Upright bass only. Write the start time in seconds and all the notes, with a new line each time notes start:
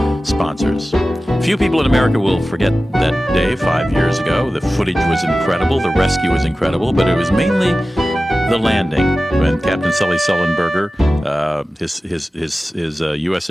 0.28 D2
0.61 D2
0.94 E2
1.28 B1
1.60 E2
1.81 F#1 G1
1.89 G#1 A1
2.27 E1
2.61 A1
2.95 B1
3.29 F#1
3.62 B1
3.83 G#1 A1
3.92 A#1 B1
4.29 B1
4.63 B1
4.97 E2
5.30 B1
5.62 E2
5.95 F#1
6.29 C#2
6.63 F#1
6.84 G#1 A1
6.91 A#1 B1
7.30 F#1
7.64 B1
7.97 E2
8.31 B1
8.64 E2
8.97 F#1
9.31 C#2
9.65 F#1
10.99 D2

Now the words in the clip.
sponsors. Few people in America will forget that day five years ago. The footage was incredible. The rescue was incredible, but it was mainly the landing when Captain Sully Sullenberger, uh, his his his, his uh, U.S.